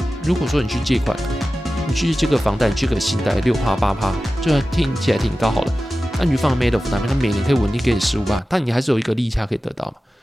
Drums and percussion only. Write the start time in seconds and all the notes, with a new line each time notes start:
0.00 closed hi-hat, mid tom, high woodblock, maracas
0.12 closed hi-hat, maracas
0.24 mid tom, open hi-hat, maracas
0.36 closed hi-hat, high conga, high woodblock, maracas
0.47 kick, clap, closed hi-hat, maracas
0.59 closed hi-hat, high woodblock, maracas
0.71 open hi-hat, maracas
0.82 kick, closed hi-hat, high woodblock, maracas
0.94 kick, closed hi-hat, maracas
1.06 finger snap, closed hi-hat, high conga, high woodblock, maracas
1.18 clap, open hi-hat, maracas
1.30 closed hi-hat, mid tom, maracas
1.42 kick, snare, clap, closed hi-hat, high woodblock, maracas
1.53 snare, closed hi-hat, maracas
1.65 snare, open hi-hat, high conga, high woodblock, maracas
1.77 snare, closed hi-hat, maracas
1.89 kick, closed hi-hat, crash, ride, maracas
2.01 closed hi-hat, high woodblock, maracas
2.13 open hi-hat, maracas
2.24 closed hi-hat, high conga, high woodblock, maracas
2.36 kick, clap, closed hi-hat, ride, maracas
2.48 closed hi-hat, maracas
2.60 open hi-hat, high woodblock, maracas
2.72 finger snap, kick, closed hi-hat, maracas
2.83 kick, closed hi-hat, ride, high woodblock, maracas
2.95 closed hi-hat, high conga, maracas
3.07 open hi-hat, high woodblock, maracas
3.19 finger snap, closed hi-hat, mid tom, maracas
3.30 kick, clap, closed hi-hat, ride, high woodblock, maracas
3.43 finger snap, closed hi-hat, maracas
3.54 mid tom, open hi-hat, high conga, maracas
3.66 closed hi-hat, high woodblock, maracas
3.78 kick, closed hi-hat, ride, maracas
3.90 closed hi-hat, high woodblock, maracas
4.01 mid tom, open hi-hat, maracas
4.13 closed hi-hat, high conga, high woodblock, maracas
4.25 kick, clap, closed hi-hat, ride, maracas
4.37 closed hi-hat, high woodblock, maracas
4.48 open hi-hat, maracas
4.61 finger snap, kick, closed hi-hat, maracas
4.72 kick, closed hi-hat, ride, high woodblock, maracas
4.84 finger snap, closed hi-hat, high conga, maracas
4.96 open hi-hat, high woodblock, maracas
5.08 closed hi-hat, mid tom, maracas
5.20 kick, clap, closed hi-hat, ride, high woodblock, maracas
5.31 closed hi-hat, maracas
5.43 open hi-hat, high conga, high woodblock, maracas
5.55 closed hi-hat, maracas
5.67 kick, closed hi-hat, ride, maracas
5.79 closed hi-hat, high woodblock, maracas
5.90 open hi-hat, maracas
6.02 closed hi-hat, high conga, high woodblock, maracas
6.14 kick, clap, closed hi-hat, ride, maracas
6.26 closed hi-hat, high woodblock, maracas
6.37 open hi-hat, maracas
6.49 finger snap, kick, high woodblock, maracas
6.61 kick, closed hi-hat, ride, maracas
6.73 closed hi-hat, high conga, maracas
6.85 open hi-hat, high woodblock, maracas
6.97 finger snap, closed hi-hat, mid tom, maracas
7.09 kick, clap, closed hi-hat, ride, high woodblock, maracas
7.21 finger snap, closed hi-hat, maracas
7.32 mid tom, open hi-hat, high conga, high woodblock, maracas
7.44 closed hi-hat, maracas
7.56 kick, closed hi-hat, mid tom, ride, high woodblock, maracas
7.68 closed hi-hat, maracas
7.80 mid tom, open hi-hat, maracas
7.91 closed hi-hat, high conga, high woodblock, maracas
8.03 kick, clap, closed hi-hat, ride, maracas
8.15 closed hi-hat, high woodblock, maracas
8.26 open hi-hat, maracas